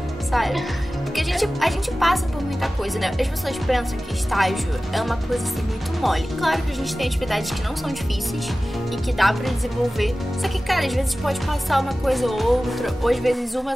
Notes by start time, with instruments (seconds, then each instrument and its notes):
Already playing: fm bass D2, supersaw synth D#3 B3 C#4 F4
0.09 synth pluck D#5, closed hi-hat, shaker
0.20 fm bass C#2, tine electric piano B3 D#4 F4, synth pluck C#5, kick, shaker
0.33 fm bass C#2, synth pluck D#5, closed hi-hat, shaker
0.45 fm bass C#3, synth pluck F5, shaker
0.57 tine electric piano B3 D#4 F4, synth pluck B5, closed hi-hat, shaker
0.69 fm bass C#2, synth pluck C#6, kick, snare, clap, shaker
0.82 synth pluck B5, closed hi-hat, shaker
0.93 fm bass C#3, synth pluck F5, shaker
1.06 tine electric piano B3 D#4 G#4, synth pluck D#5, closed hi-hat, shaker
1.18 fm bass C#2, synth pluck C#5, kick, shaker
1.31 synth pluck D#5, closed hi-hat, shaker
1.42 fm bass C#3, synth pluck F5, shaker
1.55 synth pluck B5, closed hi-hat, shaker
1.66 fm bass G1, kick, snare, clap, shaker
1.79 synth pluck B5, closed hi-hat, shaker
1.91 fm bass F#1, tine electric piano A#3 D#4 F#4, supersaw synth A#3 F#4, synth pluck F#5, shaker
2.04 synth pluck D#5, closed hi-hat, shaker
2.15 synth pluck C#5, kick, shaker
2.28 fm bass F#1, synth pluck D#5, closed hi-hat, shaker
2.40 fm bass F#2, synth pluck F#5, shaker
2.52 synth pluck A#5, closed hi-hat, shaker
2.64 fm bass F#1, synth pluck C#6, kick, snare, clap, shaker
2.77 synth pluck A#5, closed hi-hat, shaker
2.88 fm bass F#2, tine electric piano A#3 D#4 F#4, synth pluck F#5, shaker
3.01 synth pluck D#5, closed hi-hat, shaker
3.13 fm bass F#1, synth pluck C#5, kick, shaker
3.26 synth pluck D#5, closed hi-hat, shaker
3.37 fm bass F#2, synth pluck F#5, shaker
3.50 tine electric piano A#3 D#4 F#4, synth pluck A#5, closed hi-hat, shaker
3.61 fm bass G#1, kick, snare, clap, shaker
3.74 synth pluck A#5, closed hi-hat, shaker
3.86 fm bass G1, supersaw synth D#4, synth pluck F#5, shaker
3.99 synth pluck D#5, closed hi-hat, shaker
4.10 fm bass F#1, tine electric piano A#3 D#4 F#4, synth pluck C#5, kick, snare, shaker
4.23 fm bass F#1, synth pluck D#5, snare, closed hi-hat, shaker
4.35 fm bass F#2, synth pluck F#5, snare, open hi-hat, shaker
4.47 tine electric piano A#3 D#4 F#4, synth pluck A#5, snare, closed hi-hat, shaker
4.59 fm bass F#1, synth pluck C#6, kick, snare, shaker
4.72 synth pluck A#5, snare, closed hi-hat, shaker
4.83 fm bass F#2, synth pluck F#5, snare, open hi-hat, shaker
4.96 tine electric piano A#3 D#4 F#4, synth pluck D#5, snare, closed hi-hat, shaker
5.08 fm bass F#1, synth pluck C#5, kick, snare, shaker
5.21 synth pluck D#5, snare, closed hi-hat, shaker
5.32 fm bass F#2, synth pluck F#5, snare, open hi-hat, shaker
5.45 synth pluck A#5, snare, closed hi-hat, shaker
5.56 fm bass F2, kick, snare, shaker
5.70 synth pluck A#5, snare, closed hi-hat, shaker
5.81 fm bass E2, synth pluck F#5, snare, open hi-hat, shaker
5.94 synth pluck D#5, snare, closed hi-hat, shaker
6.05 fm bass D#2, supersaw synth D#3 F#3 A#4 F5, tine electric piano A#3 D#4 F4 F#4, kick, closed hi-hat, crash, tambourine, shaker
6.18 closed hi-hat, shaker
6.29 fm bass D#3, tine electric piano A#3 D#4 F4 F#4, open hi-hat, tambourine, shaker
6.43 closed hi-hat, shaker
6.54 fm bass A#1, kick, snare, clap, closed hi-hat, tambourine, shaker
6.67 closed hi-hat, shaker
6.78 fm bass D#3, tine electric piano A#3 D#4 F4 F#4, open hi-hat, shaker
6.92 closed hi-hat, shaker
7.03 fm bass D#2, kick, closed hi-hat, tambourine, shaker
7.16 closed hi-hat, shaker
7.27 fm bass D#3, open hi-hat, tambourine, shaker
7.40 closed hi-hat, shaker
7.51 fm bass D#2, kick, snare, clap, closed hi-hat, tambourine, shaker
7.65 closed hi-hat, shaker
7.76 fm bass D#3, open hi-hat, tambourine, shaker
7.89 closed hi-hat, shaker
8.00 fm bass A#1, supersaw synth C#3 G#3 F4, tine electric piano A#3 C#4 F4 G#4, kick, closed hi-hat, tambourine, shaker
8.14 closed hi-hat, shaker
8.25 fm bass A#2, open hi-hat, tambourine, shaker
8.38 closed hi-hat, shaker
8.49 fm bass F2, kick, snare, clap, closed hi-hat, tambourine, shaker
8.62 tine electric piano A#3 C#4 F4 G#4, closed hi-hat, shaker
8.73 fm bass A#2, tine electric piano A#3 C#4 F4 G#4, open hi-hat, shaker
8.87 closed hi-hat, shaker
8.98 fm bass A#1, kick, closed hi-hat, tambourine, shaker
9.11 closed hi-hat, shaker
9.23 fm bass A#2, open hi-hat, tambourine, shaker
9.36 closed hi-hat, shaker
9.47 fm bass A#1, kick, snare, clap, closed hi-hat, tambourine, shaker
9.60 closed hi-hat, shaker
9.71 fm bass A#2, open hi-hat, tambourine, shaker
9.84 closed hi-hat, shaker
9.95 fm bass F#1, supersaw synth F#3 F#4, tine electric piano A#3 C#4 F#4 A#4, kick, closed hi-hat, tambourine, shaker
10.09 closed hi-hat, shaker
10.20 fm bass F#2, tine electric piano A#3 C#4 F#4 A#4, open hi-hat, tambourine, shaker
10.33 closed hi-hat, shaker
10.44 fm bass C#2, kick, snare, clap, closed hi-hat, tambourine, shaker
10.58 closed hi-hat, shaker
10.69 fm bass F#2, tine electric piano A#3 C#4 F#4 A#4, open hi-hat, shaker
10.82 closed hi-hat, shaker
10.93 fm bass F#1, kick, closed hi-hat, tambourine, shaker
11.06 closed hi-hat, shaker
11.18 fm bass F#2, open hi-hat, tambourine, shaker
11.31 closed hi-hat, shaker
11.42 fm bass F#1, kick, snare, clap, closed hi-hat, tambourine, shaker
11.55 closed hi-hat, shaker
11.66 fm bass F#2, open hi-hat, tambourine, shaker
11.80 closed hi-hat, shaker
11.91 fm bass B1, supersaw synth D#3 B3, tine electric piano B3 D#4 F#4 A#4, kick, closed hi-hat, tambourine, shaker
12.04 closed hi-hat, shaker
12.15 fm bass B2, open hi-hat, tambourine, shaker
12.28 closed hi-hat, shaker
12.39 fm bass F#1, kick, snare, clap, closed hi-hat, tambourine, shaker
12.52 tine electric piano B3 D#4 F#4 A#4, closed hi-hat, shaker
12.64 fm bass B2, tine electric piano B3 D#4 F#4 A#4, open hi-hat, shaker
12.77 closed hi-hat, shaker
12.88 fm bass B1, kick, closed hi-hat, tambourine, shaker
13.02 closed hi-hat, shaker
13.13 fm bass B2, tine electric piano A#5, open hi-hat, tambourine, shaker
13.26 closed hi-hat, shaker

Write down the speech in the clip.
sabe? Porque a gente, a gente passa por muita coisa, né? As pessoas pensam que estágio é uma coisa assim muito mole. Claro que a gente tem atividades que não são difíceis e que dá para desenvolver. Só que, cara, às vezes pode passar uma coisa ou outra, ou às vezes uma